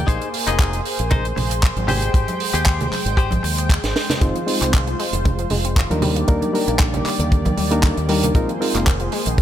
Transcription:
Already playing: A#3
0.07 A#1 D#4 G#4 C5, kick, closed hi-hat
0.21 closed hi-hat
0.34 open hi-hat
0.47 F1 D#4 G#4 D#5, clap, closed hi-hat
0.59 kick, clap, closed hi-hat
0.73 closed hi-hat
0.85 open hi-hat
0.99 A#1, closed hi-hat
1.11 D#4 G#4 C5, kick, closed hi-hat, low conga
1.25 closed hi-hat
1.36 A#1, muted clean electric guitar stroke, open hi-hat, low conga
1.50 muted clean electric guitar stroke, closed hi-hat
1.63 kick, clap, closed hi-hat
1.76 G#1, closed hi-hat, high conga
1.88 G#3 G4 G#4 C5 G5, open hi-hat, low conga
2.02 closed hi-hat
2.14 G#1, kick, closed hi-hat
2.28 closed hi-hat, high conga
2.40 open hi-hat
2.54 D#2 G4 G#4 C5, closed hi-hat
2.66 kick, clap, closed hi-hat
2.81 closed hi-hat, low conga
2.92 muted fingered electric bass stroke, clap, open hi-hat, high conga
3.06 G#1, closed hi-hat
3.17 G4 G#4 C5, kick, closed hi-hat
3.31 kick, closed hi-hat, high conga
3.43 D#2, muted clean electric guitar stroke, open hi-hat
3.57 muted clean electric guitar stroke, closed hi-hat
3.69 kick, clap, closed hi-hat
3.84 G#1, snare, closed hi-hat
3.96 snare, open hi-hat
4.10 snare, closed hi-hat, low conga
4.21 F1 D#3 G#3 C4 D#4 F4 C5, kick, closed hi-hat
4.35 F3, closed hi-hat
4.47 G#3 C4 D#4 F4 C5, open hi-hat
4.61 C2 C4, clap, closed hi-hat
4.74 D#3, kick, clap, closed hi-hat
4.87 F3, closed hi-hat
5.00 G#3, open hi-hat
5.13 F1 D#3, closed hi-hat
5.25 D#3, kick, closed hi-hat, low conga
5.39 F3, closed hi-hat
5.50 F1 G#3, open hi-hat, low conga
5.65 C4, closed hi-hat
5.76 D#3, kick, clap, closed hi-hat
5.90 D#2 F3 G3 A#3 D4 D#4 A#4, closed hi-hat, high conga
6.02 G3 A#3 G4 D5, open hi-hat, low conga
6.16 A#3, closed hi-hat
6.28 D#2 D3 G3 A#3 D4 D#4 A#4, kick, closed hi-hat
6.42 D#3, closed hi-hat, high conga
6.53 G3 A#3 D4 D#4 A#4, open hi-hat
6.68 A#1 A#3, closed hi-hat
6.79 D3, kick, clap, closed hi-hat
6.94 D#3, closed hi-hat, low conga
7.05 G3, muted fingered electric bass stroke, clap, open hi-hat
7.19 D#2 D3, closed hi-hat
7.32 D3, kick, closed hi-hat
7.45 D#3, kick, closed hi-hat, high conga
7.57 D#2 G3, open hi-hat
7.71 G3 A#3 D4 D#4 A#4, closed hi-hat
7.83 D3, kick, clap, closed hi-hat
7.97 D#2 D#3, closed hi-hat
8.08 G3 A#3 D4 D#4 A#4, open hi-hat
8.23 A#3, closed hi-hat, low conga
8.35 A#1 D#3 G#3 C4 D#4 F4 G#4 A#4 C5, kick, closed hi-hat
8.49 F3, closed hi-hat
8.60 G#3 C4 D#4 F4 A#4, open hi-hat
8.75 F1 A#3, clap, closed hi-hat
8.87 D#3, kick, clap, closed hi-hat
9.00 F3, closed hi-hat
9.12 G#3, open hi-hat
9.26 A#1 D#3, closed hi-hat
9.38 kick, closed hi-hat, low conga

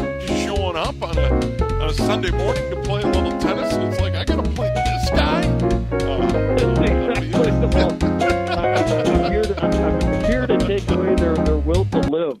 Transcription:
0.00 C#2 C#5
0.27 D#2 G#3 C4 D#4 F4, kick, hi-hat pedal, ride
0.45 G#4, snare
0.56 F2, kick, ride
0.74 muted upright bass stroke
0.84 C#2, kick, hi-hat pedal, ride
1.02 ride
1.13 C2, kick, ride
1.17 C5
1.30 A#3 C4 D#4 F#4
1.41 A#1, kick, hi-hat pedal, ride
1.59 A4, kick, ride
1.69 F1, kick, ride
1.87 snare
1.97 A1 A3 C4 D#4 F#4, kick, hi-hat pedal, ride
2.27 A#1, kick, ride
2.33 G#4
2.37 snare
2.47 C5, snare
2.55 C#2, kick, hi-hat pedal, ride
2.76 G#4
2.84 C2, kick, ride
3.01 G#3 C4 C#4 F4, muted upright bass stroke, ride
3.13 D#2, kick, hi-hat pedal, ride
3.30 muted upright bass stroke, ride
3.41 C#2 G#3 B3 D#4 E4, kick, ride
3.46 C#5
3.59 E5, muted upright bass stroke
3.70 G#2 G#3 B3 D#4 F#4, kick, hi-hat pedal, ride
3.92 C#5
3.98 F#2, kick, ride
4.27 D#2 G#3 A#3 D#4 E4, kick, hi-hat pedal, ride
4.45 kick, ride
4.56 B1, kick, ride
4.61 D#5
4.74 F#5, snare
4.85 A#1, kick, snare, hi-hat pedal, ride
5.03 C#5, kick, ride
5.12 C#2 E3 A3 C4 D4
5.31 F3 A#3 C#4 D#4, muted upright bass stroke
5.42 B1, kick, hi-hat pedal, ride
5.59 F#3 A#3 C#4 F4, ride
5.70 A#1, kick, ride
5.92 C#4 F#4 A#4 C#5
6.00 F#1, kick, hi-hat pedal, ride
6.18 F#3 A#3 C4 F4
6.29 G#1, kick, ride
6.34 D#4 A#4 C5 D#5
6.49 C4 F#4 G#4 C5
6.58 C2 A#3, kick, hi-hat pedal, ride
6.62 F4 F#4 A#4
6.76 F3 G#3 C4 D#4, ride
6.87 C#2 C5, kick, ride
6.91 C4 F4 G#4
7.04 muted upright bass stroke
7.15 A#1, kick, hi-hat pedal, ride
7.33 F3 G#3 C4 D#4, snare, ride
7.43 C2, kick, ride
7.72 C#2 F3 G#3 C4 D#4, kick, hi-hat pedal, ride
7.89 muted upright bass stroke, ride
8.00 F2 F3 G#3 C4 D#4, kick, ride
8.19 C5 C#5 F5, snare
8.23 F4
8.29 F#2, kick, hi-hat pedal, ride
8.47 ride
8.57 G#2
8.63 F#4 C5 D#5 F#5
8.75 snare
8.80 E4 E5
8.86 A#2, snare, hi-hat pedal
8.91 D#4 A#4 C5 D#5
9.04 C#2 F3 G#3 C4 F4, muted upright bass stroke, snare
9.15 C#2, kick, crash
9.19 F4 C5 C#5 F5
9.32 muted upright bass stroke, kick
9.43 D#2, kick, hi-hat pedal, ride
9.62 F3 G#3 C4 D#4
9.72 C#2 G4, kick, snare, ride
9.78 G#4
9.90 C5, kick
10.01 A#1 F3 G#3 C4 D#4, kick, hi-hat pedal, ride
10.07 C#5
10.11 G#1, snare
10.20 F1 D#5, snare, ride
10.30 C2, kick, ride
10.48 F#3 A#3 C4 D#4, muted upright bass stroke
10.59 A#1, kick, hi-hat pedal, ride
10.78 snare, ride
10.88 F2 F3 G#3 B3 D4, kick, ride
11.07 F#3 A3 C4 D#4
11.17 D#2, kick, hi-hat pedal, ride
11.35 F3 G#3 C4 D#4, ride
11.45 C#2, kick, ride
11.74 G#2, kick, hi-hat pedal, ride
11.91 F3 G#3 C4 C#4, muted upright bass stroke, ride
12.02 A#2, kick, ride

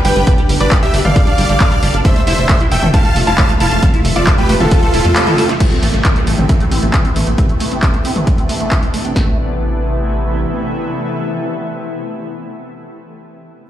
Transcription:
Already playing: B2 D3 G3 D4 G4
0.05 G1 G3 B4 G5, open hi-hat
0.16 G1 G3, closed hi-hat
0.27 D4 A4, kick, closed hi-hat
0.38 G3, closed hi-hat
0.49 G1 G3, open hi-hat
0.60 G1 D4 B4 D5, closed hi-hat
0.71 G3, kick, clap, closed hi-hat
0.83 G3 G4 E5, closed hi-hat
0.94 G1 D4, open hi-hat
1.05 G1 G3 D5 F5, closed hi-hat, mid tom
1.16 G3, kick, closed hi-hat
1.27 D4, closed hi-hat
1.38 G1 G3, open hi-hat
1.49 G1 G3, closed hi-hat
1.60 D4, kick, clap, closed hi-hat
1.72 G3, closed hi-hat
1.83 G1 G3, open hi-hat
1.94 G1 D4, closed hi-hat
2.05 C3 F3 A3 F4 C5 E5, kick, closed hi-hat
2.16 A3, closed hi-hat
2.27 F1 E4 C5 E5, open hi-hat
2.38 F1 A3, closed hi-hat
2.49 A3, kick, clap, closed hi-hat
2.60 E4, closed hi-hat
2.72 F1 A3 E5 G5, open hi-hat
2.83 F1 A3, closed hi-hat, mid tom
2.94 E4 F5 A5, kick, closed hi-hat
3.05 A3, closed hi-hat
3.16 F1 A3, open hi-hat
3.27 F1 E4 F5 A5, closed hi-hat
3.38 A3, kick, clap, closed hi-hat
3.49 A3, closed hi-hat
3.60 F1 E4 F5 A5, open hi-hat
3.71 F1 A3, closed hi-hat
3.83 A3 G4, kick, closed hi-hat, mid tom
3.94 E4, closed hi-hat
4.05 F1 A3, open hi-hat
4.16 F1 A3 F4 D5, closed hi-hat
4.27 E4, kick, clap, closed hi-hat
4.38 A3 G4 B4, closed hi-hat
4.49 F1 A3, open hi-hat
4.60 F1 E4 F4 A4, closed hi-hat, mid tom
4.71 A3, kick, closed hi-hat
4.83 A3, closed hi-hat
4.94 F1 E4, open hi-hat
5.05 F2 A3, closed hi-hat
5.16 A3, clap, closed hi-hat
5.27 E4, closed hi-hat, mid tom
5.38 A3, snare, open hi-hat
5.49 A3, snare, closed hi-hat
5.60 C3 E3 A3 B3 E4, kick, closed hi-hat, crash, downlifter
5.72 C4, closed hi-hat
5.83 A1 A3, open hi-hat
5.94 A1 A3, closed hi-hat
6.05 C4, kick, clap, closed hi-hat
6.16 A3, closed hi-hat
6.27 A1 A3, open hi-hat
6.38 A1 C4, closed hi-hat, mid tom
6.49 A3, kick, closed hi-hat
6.60 A3, closed hi-hat
6.71 A1 C4, open hi-hat
6.83 A1 A3, closed hi-hat
6.94 A3, kick, clap, closed hi-hat
7.05 C4, closed hi-hat
7.16 A1 A3, open hi-hat
7.27 A1 A3, closed hi-hat
7.38 C4 D4, kick, closed hi-hat
7.49 A3, closed hi-hat
7.60 A3, open hi-hat
7.71 C4, closed hi-hat
7.83 A3, kick, clap, closed hi-hat
7.94 A3, closed hi-hat
8.05 C4, open hi-hat
8.16 A3, closed hi-hat, mid tom
8.27 A3, kick, closed hi-hat
8.38 C4, closed hi-hat
8.49 A3, open hi-hat
8.60 A3, closed hi-hat
8.71 C4, kick, clap, closed hi-hat
8.83 A3, closed hi-hat
8.94 A3, open hi-hat
9.05 C4, closed hi-hat
9.16 A1 C3 E3 A3 B3 E4, kick, snare

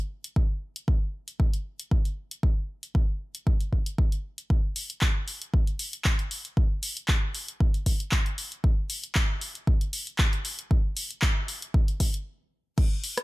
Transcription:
0.24 closed hi-hat
0.36 kick
0.76 closed hi-hat
0.88 kick
1.28 closed hi-hat
1.40 kick
1.54 closed hi-hat
1.79 closed hi-hat
1.91 kick
2.05 closed hi-hat
2.31 closed hi-hat
2.43 kick
2.83 closed hi-hat
2.95 kick
3.35 closed hi-hat
3.47 kick
3.61 closed hi-hat
3.73 kick
3.86 closed hi-hat
3.98 kick
4.12 closed hi-hat
4.38 closed hi-hat
4.50 kick
4.76 open hi-hat
4.90 closed hi-hat
5.01 kick, clap
5.28 open hi-hat
5.42 closed hi-hat
5.54 kick
5.67 closed hi-hat
5.79 open hi-hat
5.93 closed hi-hat
6.05 kick, clap
6.19 closed hi-hat
6.31 open hi-hat
6.45 closed hi-hat
6.57 kick
6.83 open hi-hat
6.97 closed hi-hat
7.08 kick, clap
7.35 open hi-hat
7.48 closed hi-hat
7.60 kick
7.74 closed hi-hat
7.86 kick, open hi-hat
8.00 closed hi-hat
8.12 kick, clap
8.26 closed hi-hat
8.38 open hi-hat
8.52 closed hi-hat
8.64 kick
8.90 open hi-hat
9.04 closed hi-hat
9.15 kick, clap
9.41 open hi-hat
9.55 closed hi-hat
9.67 kick
9.81 closed hi-hat
9.93 open hi-hat
10.07 closed hi-hat
10.18 kick, clap
10.33 closed hi-hat
10.45 open hi-hat
10.59 closed hi-hat
10.71 kick
10.97 open hi-hat
11.11 closed hi-hat
11.22 kick, clap
11.48 open hi-hat
11.62 closed hi-hat
11.74 kick
11.88 closed hi-hat
12.00 kick, open hi-hat
12.14 closed hi-hat
12.78 kick, crash
13.04 open hi-hat
13.18 cross-stick, closed hi-hat

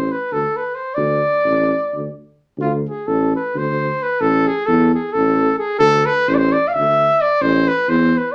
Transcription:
Already playing: A1 C5
0.11 B4
0.32 D2 A4
0.56 B4
0.75 C5
0.95 D2 D5
1.44 A1
1.94 D2
2.58 D2 F4
2.89 G#4
3.07 A1 A4
3.36 B4
3.55 D2 C5
4.03 B4
4.20 A1 A4
4.47 G#4
4.66 E2 A4
4.95 G#4
5.12 A1 A4
5.59 G#4
5.79 D2 A4
6.06 B4
6.28 A1 C5
6.34 C5 D5
6.52 D5
6.68 F5
6.73 D2 E5
7.21 D5
7.41 A1 C5
7.68 B4
7.88 E2 C5
8.17 B4

